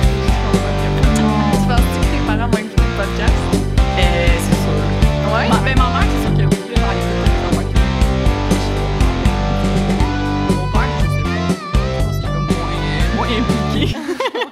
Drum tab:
HH |x-x-x-x-x-x-x-x-|x-x-x-x-x-x-x-x-|x-x-x-x-x-x-x-x-|x-x-x-x-x-x-x-x-|
TB |----x-------x---|----x-------x---|----x-------x---|----x-------x---|
SD |----o-------o---|----o-------o--o|----o--o----o---|----o--o----o---|
T1 |----------------|----------------|----------------|----------------|
BD |o-o-----o-----o-|o-----o---o---o-|o-o-----o-----o-|o-----o---o---o-|

HH |x-x-x-x-x-x-----|x-x-x-x-x-x-x-x-|x-x-x-x-x-x-x-x-|
TB |----x-----------|----x-------x---|----x-------x---|
SD |----o--------ooo|----o-------o---|----o-------o---|
T1 |------------o---|----------------|----------------|
BD |o-o-----o-o-----|o-----o-o-----o-|o-------o-------|